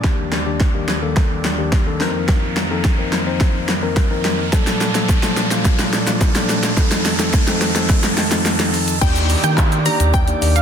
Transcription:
Already playing: riser
0.04 D#2 D#3 G3 A#3 D4 G4, kick, snare
0.32 snare
0.46 D#3 A#3 D4 G4
0.60 kick, snare
0.74 D#3 A#3 D4 G4
0.88 snare
1.02 D#3 A#3 D4 A4
1.17 kick, snare
1.45 snare
1.58 D#3 A#3 D4 G4
1.72 kick, snare
1.86 D#3 A#3 D4 A4
2.00 F2 D#3 F3 A#3 C4 D#4 A#4, snare
2.28 kick, snare
2.57 snare
2.70 F3 C4 D#4 A4
2.84 kick, snare
2.98 F3 C4 D#4 A#4
3.13 snare
3.26 F3 C4 D#4 C5
3.41 kick, snare
3.69 snare
3.82 F3 C4 D#4 A#4
3.97 kick, snare
4.10 F3 C4 D#4 A#4
4.25 snare
4.52 A#2 F3 A#3 D4 A4, kick, snare, shaker
4.67 snare, closed hi-hat, shaker
4.81 snare, shaker
4.95 F3 A#3 D4 A4, snare, closed hi-hat, shaker
5.09 kick, snare, shaker
5.23 F3 A#3 D4 A4, snare, closed hi-hat, shaker
5.37 snare, shaker
5.51 F3 A#3 D4 F4, snare, closed hi-hat, shaker
5.65 kick, snare, shaker
5.79 snare, closed hi-hat, shaker
5.93 snare, shaker
6.07 F3 A#3 D4 F4, snare, closed hi-hat, shaker
6.21 kick, snare, shaker
6.35 F3 A#3 D4 A4, snare, closed hi-hat, shaker
6.49 snare, shaker
6.63 snare, closed hi-hat, shaker
6.77 F2 D#3 F3 C4 D#4 A4, kick, snare, shaker
6.91 snare, closed hi-hat, shaker
7.05 snare, open hi-hat, shaker
7.19 F3 C4 D#4 A4, snare, closed hi-hat, shaker
7.33 kick, snare, shaker
7.47 F3 C4 D#4 A4, snare, closed hi-hat, shaker
7.61 snare, open hi-hat, shaker
7.75 F3 C4 D#4 A4, snare, closed hi-hat, shaker
7.89 kick, snare, shaker
8.03 snare, closed hi-hat, shaker
8.18 snare, open hi-hat, shaker
8.31 F3 C4 D#4 A4, snare, closed hi-hat, shaker
8.46 snare, shaker
8.59 F3 C4 D#4 A4, snare, closed hi-hat, shaker
8.74 open hi-hat, shaker
8.88 closed hi-hat, shaker
9.01 D#2 D#3 A#3 D4 D#4 G4 D5 G5, kick, crash, downlifter, shaker
9.16 closed hi-hat, shaker
9.30 open hi-hat, shaker
9.43 D#3 A#3 D4 D#4 G4 D5 G5, closed hi-hat, shaker
9.58 kick, clap, shaker
9.72 closed hi-hat, shaker
9.86 A#3 D4 D#4 G4 D5 A#5, open hi-hat, shaker
10.00 D#2, closed hi-hat, shaker
10.14 G5, kick, shaker
10.27 A#3 D4 D#4 G4 D5, closed hi-hat, shaker
10.41 D#2 A#3 D4 D#4 G4 D5, open hi-hat, shaker
10.56 F5, closed hi-hat, shaker

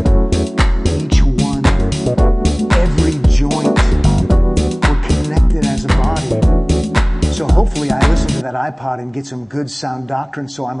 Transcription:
0.05 F#2 F#3 A3 C#4 E4 F#4, kick, closed hi-hat
0.32 E2, open hi-hat
0.47 closed hi-hat
0.59 kick, clap, closed hi-hat
0.85 E2, open hi-hat
1.00 closed hi-hat
1.12 C#2, kick, closed hi-hat
1.38 open hi-hat, high conga, low conga
1.53 muted slap bass stroke, closed hi-hat
1.65 F#1 F#3 A3 C#4 E4 F#4, kick, clap, closed hi-hat
1.79 F#2, closed hi-hat
1.91 muted slap bass stroke, open hi-hat, low conga
2.06 B2, closed hi-hat
2.17 G2 G3 A3 B3 D4 F#4, kick, closed hi-hat
2.45 D2, open hi-hat
2.59 closed hi-hat, high conga
2.71 kick, clap, closed hi-hat
2.86 closed hi-hat
2.98 D2, open hi-hat
3.12 closed hi-hat
3.24 D2, kick, closed hi-hat
3.51 G3 A3 B3 D4 E4, open hi-hat
3.64 G3 A3 B3 D4 F#4, closed hi-hat
3.77 kick, clap, closed hi-hat
3.92 D2, closed hi-hat
4.04 G1, open hi-hat, low conga
4.18 G2, closed hi-hat
4.30 E2 E3 G3 B3 D4 F#4, kick, closed hi-hat, shaker
4.57 D2, open hi-hat, muted conga, shaker
4.71 closed hi-hat, shaker
4.83 kick, clap, closed hi-hat, shaker
5.09 D2, open hi-hat, muted conga, shaker
5.24 closed hi-hat, shaker
5.37 B1, kick, closed hi-hat, shaker
5.50 muted conga
5.62 open hi-hat, high conga, low conga, shaker
5.77 muted slap bass stroke, closed hi-hat, shaker
5.89 E1 E3 G3 B3 D4 E4, kick, clap, closed hi-hat, shaker
6.04 E2, closed hi-hat, muted conga
6.16 muted slap bass stroke, open hi-hat, low conga, shaker
6.30 A2, closed hi-hat, shaker
6.42 D2 E3 A3 C#4 D4 F#4, kick, closed hi-hat, muted conga, shaker
6.69 D2, open hi-hat, shaker
6.83 closed hi-hat, high conga, shaker
6.96 kick, clap, closed hi-hat, muted conga, shaker
7.22 D2, open hi-hat, shaker
7.37 closed hi-hat, muted conga, shaker
7.49 A1, kick, closed hi-hat, shaker
7.75 open hi-hat, shaker
7.90 muted slap bass stroke, closed hi-hat, muted conga, shaker
8.02 A1 E3 A3 C#4 D4 E4, kick, clap, closed hi-hat, shaker
8.16 D2, closed hi-hat
8.28 muted slap bass stroke, open hi-hat, muted conga, low conga, shaker

